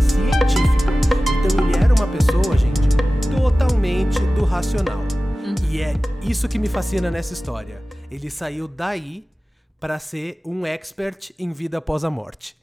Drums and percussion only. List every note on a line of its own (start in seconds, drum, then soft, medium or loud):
0.09 closed hi-hat medium
0.33 kick medium
0.33 closed hi-hat soft
0.41 cross-stick medium
0.56 cross-stick medium
0.56 closed hi-hat medium
0.65 kick loud
0.79 closed hi-hat soft
0.88 cross-stick soft
1.03 kick medium
1.03 closed hi-hat medium
1.11 cross-stick loud
1.26 closed hi-hat soft
1.50 closed hi-hat medium
1.58 cross-stick medium
1.74 cross-stick soft
1.74 closed hi-hat soft
1.82 kick loud
1.97 closed hi-hat medium
2.20 kick loud
2.20 closed hi-hat soft
2.29 cross-stick loud
2.44 closed hi-hat medium
2.52 kick loud
2.76 closed hi-hat medium
2.91 closed hi-hat soft
2.99 cross-stick loud
3.23 closed hi-hat medium
3.37 kick loud
3.69 kick loud
3.69 closed hi-hat medium
4.16 cross-stick loud
4.16 closed hi-hat medium
4.40 kick loud
4.63 closed hi-hat medium
4.78 kick medium
4.78 closed hi-hat soft
4.87 cross-stick loud
5.10 closed hi-hat medium
5.57 kick loud
5.57 closed hi-hat medium
5.95 kick loud
6.04 cross-stick loud
6.04 closed hi-hat medium
6.27 kick loud
6.51 closed hi-hat medium
6.66 closed hi-hat soft
6.74 cross-stick loud
6.98 closed hi-hat medium
7.12 kick loud
7.44 kick loud
7.44 closed hi-hat medium
7.91 cross-stick loud
7.91 closed hi-hat soft
8.15 kick loud
8.38 closed hi-hat soft
8.53 kick medium
8.53 closed hi-hat soft
8.62 cross-stick loud
8.85 closed hi-hat medium
9.32 kick loud
9.32 closed hi-hat medium
9.70 kick loud
9.79 cross-stick medium
9.79 closed hi-hat soft